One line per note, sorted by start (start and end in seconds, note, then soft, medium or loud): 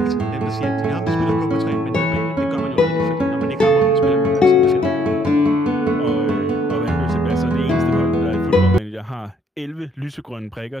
0.00 0.15 E2 soft
0.00 0.20 G#3 soft
0.00 0.10 B3 soft
0.20 1.91 A2 soft
0.41 0.75 A3 soft
0.63 0.97 C#4 soft
0.84 1.19 A3 soft
1.07 1.41 E3 soft
1.07 1.91 E4 medium
1.29 1.64 A3 soft
1.50 1.86 C#4 soft
1.72 2.07 A3 soft
1.94 2.29 E3 soft
1.94 2.75 C#5 medium
2.16 2.50 A3 soft
2.37 2.71 C#4 soft
2.58 2.91 A3 soft
2.78 3.12 E3 soft
2.78 3.56 B4 medium
3.00 3.32 A3 soft
3.20 3.53 C#4 soft
3.41 3.61 A3 soft
3.60 5.21 C#3 soft
3.60 4.39 A4 medium
3.81 4.14 A3 soft
4.02 4.35 C#4 soft
4.25 4.56 A3 soft
4.42 4.76 C#4 soft
4.42 4.80 F#4 medium
4.63 4.96 A3 soft
4.82 5.17 C#4 soft
4.82 5.21 E4 soft
5.06 5.26 A3 soft
5.25 6.84 D3 soft
5.25 6.44 D4 soft
5.45 5.78 A3 soft
5.66 5.99 B3 soft
5.87 6.19 A3 soft
6.07 6.40 B3 soft
6.29 6.60 A3 soft
6.49 6.81 B3 soft
6.70 6.89 A3 soft
6.88 8.49 E2 soft
7.09 7.41 G#3 soft
7.30 7.62 B3 soft
7.51 7.83 G#3 soft
7.69 8.03 B2 soft
7.69 8.49 E4 medium
7.92 8.25 G#3 soft
8.13 8.46 B3 soft
8.33 8.54 G#3 soft
8.53 8.78 F#2 soft
8.53 8.78 B4 medium
8.74 8.78 F#4 soft